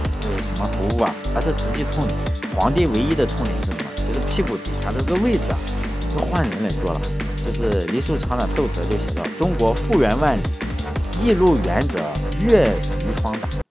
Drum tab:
CC |----------------|----------------|----------------|----------------|
RD |x-x-x-x-x-x-x-x-|x-x-x-x-x---xxx-|x-x-x-x-x-x-x-x-|x-x-x-x-x-x-xxxx|
HH |xxx-x-x-x-x-x-x-|xxx-x-x-x-x-x-x-|xxx-x-x-x-x-x-x-|xxxxx-x-xxx-x-x-|
TB |--x---xx--xx--x-|--x---xx--xx--x-|--x---xx--xx--x-|--x---xx--xx-xx-|
SD |---oo---oo-oo---|----o----o--oo--|---oo---oo-oo---|----o----ooooooo|
BD |o---------o-----|----------o--o--|o---------o-----|----------o-----|

CC |x---------------|----------------|----------------|----------------|
RD |x-x-x-x-x-x-x-x-|x-x---x-x---xxx-|x-x-x-x-x-x-x-x-|x-x-x-x-x-x-xxx-|
HH |xxx-x-x-x-x-x-x-|xxx-x-x-x-x-x-x-|xxx-x-x-x-x-x-x-|xxxxx-x-x-x-x-x-|
TB |--x---xx--xx--x-|--x---xx--xx--x-|--x---xx--xx--x-|--x---xx--xx-xx-|
SD |---oo---oo-oo---|----o----o--oo--|---oo---oo-oo---|----o----oo-ooo-|
BD |o---------o-----|----------o--o--|o---------o-----|----------o--o--|

CC |----------------|----------------|
RD |x-x-x-x-x-x-x-x-|x-x-x-x-x---xxx-|
HH |xxx-x-x-x-x-x-x-|xxx-x-x-x-x-x-x-|
TB |--x---xx--xx--x-|--x---xx--xx--x-|
SD |---oo---oo-oo---|----o----o--oo--|
BD |o---------o-----|----------o--o--|